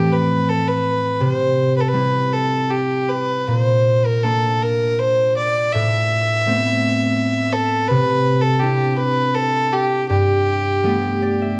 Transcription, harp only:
Already playing: A2 E3 A3 C4
1.20 C3
1.93 G3 C4 E4
3.47 A#2
4.23 A#3 D4 F4
5.74 A2
6.46 A3 B3 C4
7.90 C3
8.62 C4 D4 E4
10.10 G2
10.83 G3 A3 B3
11.22 D5
11.42 E5

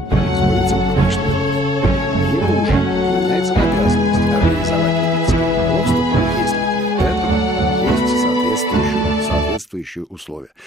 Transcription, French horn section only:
0.12 F#3
0.96 C#3
1.84 C#3
2.42 G#3
2.70 F#3
3.55 G#3
4.42 E3
5.27 E3
5.84 B3
6.14 G#3
6.99 F#3
7.86 B3
8.71 A3

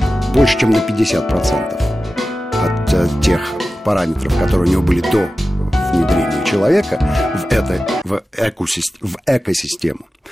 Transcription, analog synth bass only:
0.02 G1
1.10 B1
1.30 B1
1.81 A1
2.53 A1
2.88 D2
3.95 C2
4.15 C2
4.30 G1
4.67 D2
5.38 G1
5.74 C2
6.81 D2
7.01 D2
7.52 C2

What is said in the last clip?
больше, чем на 50% от э, тех параметров, которые у него были до внедрения человека в, это, в, экосистему, в экосистему,